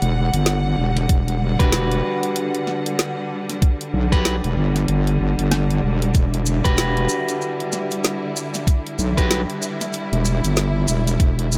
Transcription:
0.00 0.30 E1 loud
0.00 11.58 D3 medium
0.00 11.58 G3 medium
0.00 6.14 F#5 loud
0.00 closed hi-hat soft
0.34 0.76 G1 loud
0.34 closed hi-hat medium
0.46 snare loud
0.46 closed hi-hat medium
0.78 1.07 E1 loud
0.97 closed hi-hat medium
1.09 1.57 E1 medium
1.09 kick loud
1.09 closed hi-hat medium
1.28 closed hi-hat soft
1.59 2.02 E1 loud
1.59 4.08 D4 medium
1.59 4.08 F#4 medium
1.59 4.08 G4 medium
1.59 4.08 B4 medium
1.59 kick loud
1.59 closed hi-hat medium
1.72 snare loud
1.72 closed hi-hat medium
1.92 closed hi-hat soft
2.23 closed hi-hat medium
2.36 closed hi-hat medium
2.55 closed hi-hat soft
2.67 snare medium
2.86 closed hi-hat medium
2.99 snare loud
2.99 closed hi-hat medium
3.49 snare soft
3.49 closed hi-hat medium
3.62 kick loud
3.62 closed hi-hat medium
3.81 closed hi-hat soft
3.94 4.41 B1 loud
4.12 4.35 D4 medium
4.12 4.35 F#4 medium
4.12 4.35 G4 medium
4.12 4.35 B4 medium
4.12 kick loud
4.12 closed hi-hat medium
4.25 snare loud
4.25 closed hi-hat medium
4.44 4.55 E1 loud
4.44 closed hi-hat soft
4.57 4.86 G1 medium
4.76 snare medium
4.76 closed hi-hat medium
4.88 5.18 G1 loud
4.88 closed hi-hat medium
5.07 closed hi-hat soft
5.20 5.36 G1 loud
5.39 5.81 G1 loud
5.39 closed hi-hat medium
5.51 snare loud
5.51 closed hi-hat medium
5.71 closed hi-hat soft
5.83 6.13 E1 loud
6.02 closed hi-hat medium
6.14 6.62 E1 loud
6.14 11.58 E4 loud
6.14 kick loud
6.14 closed hi-hat medium
6.14 maracas soft
6.34 closed hi-hat soft
6.46 maracas loud
6.65 7.07 E1 medium
6.65 9.13 D4 medium
6.65 9.13 F#4 medium
6.65 9.13 G4 medium
6.65 9.13 B4 medium
6.65 kick loud
6.65 closed hi-hat soft
6.65 maracas soft
6.77 snare loud
6.77 closed hi-hat medium
6.77 maracas soft
6.97 closed hi-hat soft
7.09 maracas medium
7.29 closed hi-hat medium
7.29 maracas medium
7.42 maracas soft
7.60 closed hi-hat soft
7.72 snare medium
7.72 maracas medium
7.91 closed hi-hat medium
7.91 maracas soft
8.04 snare loud
8.04 closed hi-hat medium
8.04 maracas soft
8.36 maracas medium
8.54 snare soft
8.54 closed hi-hat medium
8.54 maracas medium
8.67 kick loud
8.67 closed hi-hat medium
8.67 maracas soft
8.87 closed hi-hat soft
8.99 9.46 B1 loud
8.99 maracas medium
9.17 9.41 D4 medium
9.17 9.41 F#4 medium
9.17 9.41 G4 medium
9.17 9.41 B4 loud
9.17 kick loud
9.17 closed hi-hat soft
9.17 maracas medium
9.31 snare loud
9.31 closed hi-hat medium
9.31 maracas soft
9.50 closed hi-hat soft
9.62 maracas medium
9.81 snare medium
9.81 closed hi-hat medium
9.81 maracas soft
9.93 closed hi-hat medium
9.93 maracas soft
10.12 10.41 E1 loud
10.12 closed hi-hat soft
10.25 maracas medium
10.44 10.86 G1 loud
10.44 closed hi-hat medium
10.44 maracas medium
10.56 snare loud
10.56 closed hi-hat medium
10.56 maracas soft
10.88 11.18 E1 loud
10.88 maracas medium
11.07 closed hi-hat medium
11.07 maracas medium
11.20 11.58 E1 loud
11.20 kick loud
11.20 closed hi-hat medium
11.20 maracas soft
11.39 closed hi-hat soft
11.52 maracas medium

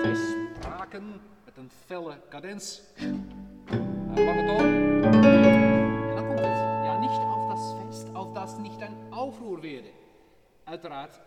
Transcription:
0.00 0.44 E4 medium
0.04 0.68 A2 medium
3.73 4.51 A#2 medium
4.17 4.99 G#4 medium
4.59 4.98 D4 medium
5.03 9.28 A2 medium
5.13 9.38 A3 medium
5.23 9.48 C#4 medium
5.33 6.37 E4 medium
5.43 6.43 C#5 medium
6.37 10.34 E5 medium
6.44 10.34 A5 medium

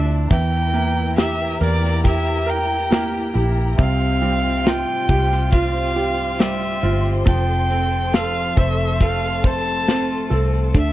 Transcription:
0.00 0.28 D2 medium
0.00 0.27 D3 medium
0.00 0.31 D3 medium
0.00 0.29 A3 soft
0.00 0.40 A3 medium
0.00 0.27 D4 medium
0.00 0.33 D4 medium
0.00 0.40 D4 medium
0.00 0.74 E4 medium
0.00 0.33 F4 medium
0.00 0.27 D5 medium
0.00 0.27 A5 medium
0.10 shaker soft
0.30 1.57 E2 loud
0.30 3.75 E3 medium
0.30 3.79 E3 medium
0.30 3.75 E4 medium
0.30 3.75 A#4 medium
0.30 7.23 G5 medium
0.30 1.14 G5 loud
0.30 3.75 A#5 medium
0.30 kick loud
0.30 closed hi-hat loud
0.30 shaker medium
0.53 shaker soft
0.73 2.44 A#3 medium
0.73 2.04 E4 medium
0.73 closed hi-hat medium
0.96 shaker soft
1.17 2.03 G4 medium
1.17 2.05 G4 medium
1.17 1.58 E5 medium
1.17 snare loud
1.17 closed hi-hat medium
1.17 shaker medium
1.38 shaker soft
1.61 3.31 E2 medium
1.61 2.03 A#3 medium
1.61 2.45 A#4 medium
1.61 2.03 D5 medium
1.61 closed hi-hat medium
1.61 shaker soft
1.82 snare soft
1.82 shaker soft
2.04 2.90 A#3 medium
2.04 2.91 E4 medium
2.04 3.33 G4 medium
2.04 2.92 G4 medium
2.04 2.51 E5 medium
2.04 kick medium
2.04 closed hi-hat medium
2.04 shaker medium
2.27 closed hi-hat soft
2.27 shaker soft
2.46 3.74 A#4 medium
2.46 3.36 G5 loud
2.46 closed hi-hat medium
2.70 shaker soft
2.90 3.76 A#3 medium
2.90 3.87 A#3 medium
2.90 3.34 E4 medium
2.90 4.64 G4 medium
2.90 snare loud
2.90 closed hi-hat medium
2.90 shaker medium
3.13 shaker soft
3.34 3.76 A#1 medium
3.34 3.87 E4 medium
3.34 3.77 G4 medium
3.34 closed hi-hat medium
3.34 shaker soft
3.57 shaker soft
3.78 4.84 C2 loud
3.78 7.22 C3 medium
3.78 7.26 C3 medium
3.78 7.23 F4 medium
3.78 10.71 C5 medium
3.78 4.68 F5 medium
3.78 10.71 C6 medium
3.78 kick loud
3.78 closed hi-hat loud
3.78 shaker medium
4.00 shaker medium
4.22 5.92 G3 medium
4.22 5.52 C4 medium
4.22 closed hi-hat medium
4.43 shaker soft
4.65 5.52 F4 medium
4.65 5.51 F4 medium
4.65 5.52 G5 loud
4.65 snare loud
4.65 closed hi-hat loud
4.65 shaker medium
4.86 shaker soft
5.09 6.79 C2 medium
5.09 5.50 G3 medium
5.09 5.95 G4 medium
5.09 kick medium
5.09 closed hi-hat medium
5.09 shaker soft
5.31 snare soft
5.31 closed hi-hat soft
5.31 shaker soft
5.52 6.38 G3 medium
5.52 6.39 C4 medium
5.52 6.40 F4 medium
5.52 6.81 F4 medium
5.52 6.41 F5 medium
5.52 kick medium
5.52 closed hi-hat medium
5.52 shaker medium
5.75 shaker soft
5.96 7.23 G4 medium
5.96 closed hi-hat medium
6.18 shaker soft
6.39 7.35 G3 medium
6.39 7.24 G3 medium
6.39 6.83 C4 medium
6.39 8.13 F4 medium
6.39 7.05 E5 medium
6.39 snare loud
6.39 closed hi-hat medium
6.39 shaker medium
6.61 shaker soft
6.83 7.24 G1 medium
6.83 7.70 C4 medium
6.83 7.25 F4 medium
6.83 closed hi-hat medium
6.83 shaker soft
7.05 shaker soft
7.26 8.53 F1 loud
7.26 10.74 F2 medium
7.26 10.70 F3 medium
7.26 10.92 A4 medium
7.26 8.16 G5 medium
7.26 10.92 A5 medium
7.26 kick loud
7.26 closed hi-hat loud
7.26 shaker medium
7.47 shaker medium
7.70 9.40 C4 medium
7.70 9.00 C4 medium
7.70 closed hi-hat medium
7.92 shaker soft
8.13 9.01 F4 medium
8.13 8.99 A4 soft
8.13 8.59 F5 medium
8.13 snare loud
8.13 closed hi-hat loud
8.13 shaker medium
8.34 shaker soft
8.57 10.27 F1 medium
8.57 9.00 A3 medium
8.57 9.42 C5 medium
8.57 9.04 E5 medium
8.57 kick medium
8.57 closed hi-hat medium
8.57 shaker soft
8.79 shaker soft
9.00 9.88 A3 medium
9.00 9.88 C4 medium
9.00 9.89 F4 medium
9.00 10.29 A4 medium
9.00 9.48 F5 loud
9.00 kick medium
9.00 closed hi-hat medium
9.00 shaker medium
9.22 shaker soft
9.44 10.71 C5 medium
9.44 10.32 A5 loud
9.44 kick medium
9.44 closed hi-hat medium
9.66 shaker soft
9.87 10.92 A3 medium
9.87 10.72 C4 soft
9.87 10.30 C4 medium
9.87 10.92 F4 medium
9.87 snare medium
9.87 closed hi-hat medium
9.87 shaker medium
10.10 shaker soft
10.30 10.72 C2 medium
10.30 10.83 C4 medium
10.30 10.73 A4 medium
10.30 closed hi-hat medium
10.30 shaker soft
10.53 shaker medium
10.75 10.92 D2 loud
10.75 10.92 D3 medium
10.75 10.92 D5 medium
10.75 10.92 E5 medium
10.75 kick loud
10.75 closed hi-hat loud
10.75 shaker medium

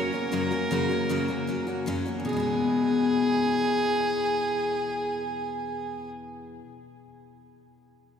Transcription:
0.00 0.13 F#3 medium
0.00 0.14 A#3 medium
0.00 0.12 C#4 medium
0.00 0.11 F#4 medium
0.00 1.83 A#4 medium
0.13 0.31 F#3 soft
0.13 0.32 A#3 soft
0.13 0.32 C#4 soft
0.13 0.32 F#4 soft
0.32 0.51 F#2 medium
0.32 0.52 C#3 medium
0.32 0.52 F#3 medium
0.32 0.51 A#3 medium
0.32 0.51 C#4 medium
0.32 0.50 F#4 medium
0.51 0.71 F#3 soft
0.51 0.71 A#3 soft
0.51 0.71 C#4 medium
0.51 0.71 F#4 medium
0.71 0.90 F#2 medium
0.71 0.90 C#3 medium
0.71 0.91 F#3 medium
0.71 0.90 A#3 medium
0.71 0.90 C#4 medium
0.71 0.88 F#4 medium
0.89 1.09 F#3 soft
0.89 1.09 A#3 soft
0.89 1.10 C#4 medium
0.89 1.09 F#4 medium
1.09 1.29 F#2 medium
1.09 1.29 C#3 medium
1.09 1.29 F#3 medium
1.09 1.29 A#3 medium
1.09 1.28 C#4 medium
1.09 1.27 F#4 medium
1.28 1.46 F#3 soft
1.28 1.47 A#3 soft
1.28 1.48 C#4 medium
1.28 1.48 F#4 medium
1.47 1.67 F#3 medium
1.47 1.68 A#3 medium
1.47 1.67 C#4 medium
1.47 1.65 F#4 medium
1.67 1.86 F#3 soft
1.67 1.86 A#3 soft
1.67 1.87 C#4 soft
1.67 1.86 F#4 medium
1.86 2.06 F#2 medium
1.86 2.06 C#3 medium
1.86 2.06 F#3 medium
1.86 2.06 A#3 medium
1.86 2.05 C#4 loud
1.86 2.04 F#4 medium
2.06 2.27 F#3 medium
2.06 2.26 A#3 soft
2.06 2.26 C#4 medium
2.06 2.25 F#4 medium
2.20 6.58 E2 medium
2.25 6.63 B2 medium
2.25 6.10 G#4 medium
2.29 6.68 E3 medium
2.29 6.71 G#3 medium
2.37 6.75 B3 medium
2.37 6.78 E4 medium

